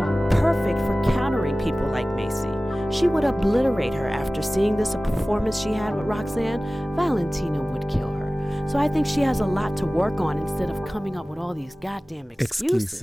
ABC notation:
X:1
M:4/4
L:1/8
Q:1/4=37
K:G
V:1 name="Pipe organ"
B2 A2 G3 z | [G,,D,B,DG]8 |]
V:2 name="Pipe organ" clef=bass
[G,,,G,,G,CE]8 | G,,,8 |]